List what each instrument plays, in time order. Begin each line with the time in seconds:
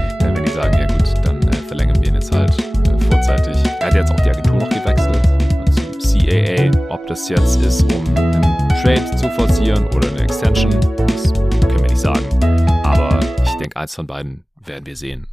Already playing: synth keys A3 F#4 G#4 E5, grand piano E5
0.10 closed hi-hat
0.20 analog synth bass F#2, synth keys A3 F#4 G#4 E5, kick, closed hi-hat
0.35 grand piano C#5, closed hi-hat
0.46 grand piano C#5, snare, closed hi-hat
0.62 analog synth bass F#1, grand piano D#5, closed hi-hat
0.73 analog synth bass F#1, grand piano E5, kick, closed hi-hat
0.89 analog synth bass E1, snare, closed hi-hat
0.99 analog synth bass F#1, synth keys A3 F#4 G#4 E5, kick, closed hi-hat
1.16 closed hi-hat
1.26 kick, closed hi-hat
1.42 analog synth bass A1, kick, closed hi-hat
1.52 snare, closed hi-hat
1.69 closed hi-hat
1.79 analog synth bass A1, closed hi-hat
1.95 kick, closed hi-hat
2.05 analog synth bass F#1, closed hi-hat
2.21 closed hi-hat
2.32 analog synth bass F#2, synth keys A3 F#4 G#4 E5, closed hi-hat
2.48 kick, closed hi-hat
2.59 snare, closed hi-hat
2.74 analog synth bass F#1, closed hi-hat
2.85 analog synth bass G#1, kick, closed hi-hat
3.01 analog synth bass A1, snare, closed hi-hat
3.11 analog synth bass B1, synth keys B3 F#4 A4 F#5, grand piano F#5, kick, closed hi-hat
3.27 grand piano D#5, closed hi-hat
3.38 kick, closed hi-hat
3.54 analog synth bass C#2, closed hi-hat
3.65 grand piano F#5, snare, closed hi-hat
3.81 grand piano E5, closed hi-hat
3.91 analog synth bass D#2, kick, closed hi-hat
4.07 closed hi-hat
4.18 analog synth bass B1, grand piano D#5, kick, closed hi-hat
4.34 closed hi-hat
4.44 analog synth bass B2, synth keys B3 F#4 A4 D#5, kick, closed hi-hat
4.60 grand piano E5, closed hi-hat
4.71 grand piano F#5, snare, closed hi-hat
4.87 analog synth bass B1, grand piano D#5, closed hi-hat
4.97 analog synth bass C#2, synth keys C#4 E4 B4 E5, grand piano E5, kick, closed hi-hat
5.14 analog synth bass B1, snare, closed hi-hat
5.24 analog synth bass C#2, kick, closed hi-hat
5.40 snare, closed hi-hat
5.50 kick, closed hi-hat
5.67 analog synth bass C#2, kick, closed hi-hat
5.77 snare, closed hi-hat
5.93 closed hi-hat
6.04 analog synth bass G#1, closed hi-hat
6.20 kick, closed hi-hat
6.31 analog synth bass G#2, closed hi-hat
6.46 closed hi-hat
6.57 analog synth bass C#3, synth keys C#4 E4 B4 F#5, closed hi-hat
6.73 kick, closed hi-hat
7.36 analog synth bass B1, synth keys B3 D#4 A4 C#5, kick, closed hi-hat, crash
7.43 synth keys E4
7.53 closed hi-hat
7.63 closed hi-hat
7.79 analog synth bass C#2, kick, closed hi-hat
7.89 analog synth bass B1, snare, closed hi-hat
8.06 analog synth bass B1, closed hi-hat
8.16 analog synth bass E2, synth keys B3 E4 G#4 D#5, grand piano E5, closed hi-hat
8.33 closed hi-hat
8.43 grand piano G#5, kick, closed hi-hat
8.59 analog synth bass C#2, closed hi-hat
8.70 grand piano F#5, kick, closed hi-hat
8.85 analog synth bass D#2, synth keys B3 E4 G#4 D#5, kick, closed hi-hat
8.96 analog synth bass B1, snare, closed hi-hat
9.12 analog synth bass B1, closed hi-hat
9.23 grand piano E5, closed hi-hat
9.39 analog synth bass G#1, snare, closed hi-hat
9.49 analog synth bass A1, synth keys B3 G#4 A4 C#5, kick, closed hi-hat
9.65 closed hi-hat
9.76 closed hi-hat
9.92 analog synth bass B1, closed hi-hat
10.02 analog synth bass A1, snare, closed hi-hat
10.18 analog synth bass A1, closed hi-hat
10.29 synth keys B3 G#4 A4 C#5, closed hi-hat
10.45 analog synth bass G#1, kick, closed hi-hat
10.55 analog synth bass F#1, synth keys A3 E4 F#4 C#5, closed hi-hat
10.71 analog synth bass A1, closed hi-hat
10.82 kick, closed hi-hat
10.98 analog synth bass A1, synth keys A3 E4 F#4 A4, closed hi-hat
11.08 snare, closed hi-hat
11.24 kick, closed hi-hat
11.35 analog synth bass F#1, closed hi-hat
11.52 analog synth bass A1, snare, closed hi-hat
11.62 analog synth bass B1, synth keys B3 E4 A4 C#5, kick, closed hi-hat
11.78 closed hi-hat
11.89 closed hi-hat
12.05 analog synth bass C#2, kick, closed hi-hat
12.15 analog synth bass B1, snare, closed hi-hat
12.31 analog synth bass B1, closed hi-hat
12.41 analog synth bass E2, synth keys B3 E4 G#4 D#5, grand piano E5, closed hi-hat
12.58 closed hi-hat
12.67 grand piano G#5, kick, closed hi-hat
12.84 analog synth bass C#2, closed hi-hat
12.92 grand piano E5, kick, closed hi-hat
13.10 analog synth bass D#2, synth keys B3 E4 G#4 C#5, kick, closed hi-hat
13.22 analog synth bass B1, snare, closed hi-hat
13.38 analog synth bass B1, closed hi-hat
13.47 grand piano A5, closed hi-hat